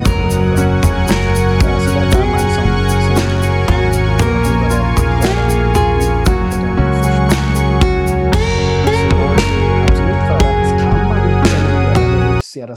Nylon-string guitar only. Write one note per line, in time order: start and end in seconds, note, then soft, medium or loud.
0.07 1.10 A#4 loud
1.12 2.14 A#4 medium
2.14 3.68 G#4 medium
3.68 4.07 F#4 medium
4.07 4.21 F4 medium
4.22 5.20 A#4 loud
5.24 5.74 G#4 medium
5.76 6.26 G#4 medium
6.27 7.78 F#4 medium
7.82 8.34 F#4 medium
8.34 8.86 A#4 loud
8.87 9.34 A#4 loud
9.38 10.40 A#4 loud
10.40 11.96 G#4 loud
11.96 12.41 F#4 medium